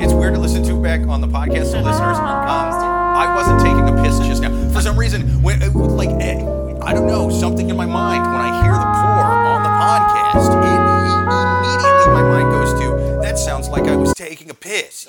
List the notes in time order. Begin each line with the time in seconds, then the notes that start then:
Already playing: G#5
0.00 C#2 F3 A#3 D#4 G#4
0.05 C5
1.46 C3 F4 A#4 C#5
1.75 G#1
1.85 D#4
1.99 F4
2.14 D#4
2.26 C#4
2.50 E4
2.72 F4
3.45 G1 G3 A#3 C#4 F4
3.50 A#4
4.61 C#2
4.90 A#1
5.19 C2
5.75 E3 A3 D4
5.79 G4 C5
6.06 E5
6.47 D5
6.88 F2 F3 A#3 D#4
6.92 G#4 C5
7.86 F4
8.61 G#2
8.71 G#4
9.28 A#4
9.57 G#4
10.06 muted upright bass stroke
10.34 F#2 F#3 A3 B3 E4 C#5
10.43 G#4
11.28 B4
11.84 C#5
12.05 B1 D#3 G#3 C#4 F#4 B4
12.15 B4
12.91 C#5
13.19 D#5
13.47 F#5
13.76 E2 D#3 G#3 C#4 F#4 B4
14.07 B4